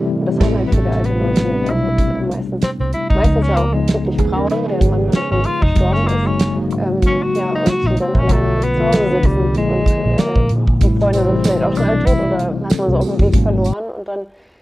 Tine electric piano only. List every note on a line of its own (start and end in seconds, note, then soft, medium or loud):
0.00 0.38 C3 loud
0.00 0.39 E3 loud
0.00 0.40 G3 loud
0.00 0.41 A3 loud
0.00 0.42 E4 loud
0.38 0.61 C3 loud
0.38 0.62 E3 loud
0.38 0.62 G3 loud
0.38 0.63 A3 loud
0.42 0.63 E4 loud
0.70 1.14 C3 medium
0.70 1.15 G3 medium
0.70 1.15 A3 medium
0.70 1.16 B3 medium
0.70 1.16 D4 medium
1.19 1.48 C3 medium
1.19 1.48 G3 medium
1.19 1.49 A3 medium
1.19 1.49 B3 medium
1.19 1.50 E4 medium
1.50 2.64 G3 medium
1.50 2.64 A3 medium
1.50 2.65 B3 medium
1.50 2.63 C4 medium
1.54 2.65 D4 medium
3.22 3.67 C#3 medium
3.22 3.67 F3 medium
3.22 3.68 G#3 medium
3.22 3.68 B3 medium
3.26 3.69 D#4 medium
3.72 4.01 C#3 medium
3.72 4.01 F3 medium
3.72 4.01 G#3 medium
3.72 4.02 B3 medium
3.72 4.02 D#4 medium
4.02 5.16 C#3 medium
4.02 4.10 D#3 soft
4.02 5.17 G#3 medium
4.02 5.17 B3 medium
4.06 5.19 F3 medium
4.06 5.18 D#4 medium
5.74 6.19 C#3 medium
5.74 6.19 F#3 medium
5.74 6.20 G#3 medium
5.74 6.21 A#3 medium
5.74 6.21 D#4 medium
6.23 6.52 C#3 medium
6.23 6.53 F#3 medium
6.23 6.53 G#3 medium
6.23 6.54 A#3 medium
6.27 6.54 D#4 medium
6.54 7.68 C#3 medium
6.54 7.68 F#3 medium
6.54 7.69 G#3 medium
6.54 7.69 A#3 medium
6.54 7.70 D#4 medium
8.27 8.72 D3 medium
8.27 8.72 F3 medium
8.27 8.72 A3 medium
8.27 8.73 B3 medium
8.27 8.73 F4 medium
8.75 9.04 D3 medium
8.75 9.05 F3 medium
8.75 9.06 A3 medium
8.75 9.06 B3 medium
8.79 9.07 F4 medium
9.07 9.52 D3 medium
9.07 9.54 F3 medium
9.07 9.55 A3 medium
9.07 9.55 B3 medium
9.11 9.56 D4 medium
9.53 10.69 D3 medium
9.53 10.69 F3 medium
9.53 10.70 G#3 medium
9.53 10.70 A#3 medium
9.58 10.71 E4 medium
10.79 11.24 C3 medium
10.79 11.24 E3 medium
10.79 11.25 G3 medium
10.79 11.25 A3 medium
10.84 11.26 E4 medium
11.28 11.57 C3 medium
11.28 11.57 E3 medium
11.28 11.58 G3 medium
11.28 11.58 A3 medium
11.32 11.59 E4 medium
11.60 12.73 E3 medium
11.60 12.70 G3 medium
11.60 12.71 A3 medium
11.60 12.69 C4 medium
11.60 12.71 E4 medium
12.70 12.87 C4 medium
12.70 12.87 A4 medium
12.88 13.02 B3 medium
12.88 13.02 G4 medium
13.02 13.19 A3 medium
13.02 13.18 F#4 medium
13.19 13.50 G3 medium
13.19 13.49 E4 medium
13.32 13.73 B2 medium
13.32 13.73 F#3 medium
13.32 13.73 G#3 medium
13.32 13.73 A#3 medium
13.32 13.73 C#4 medium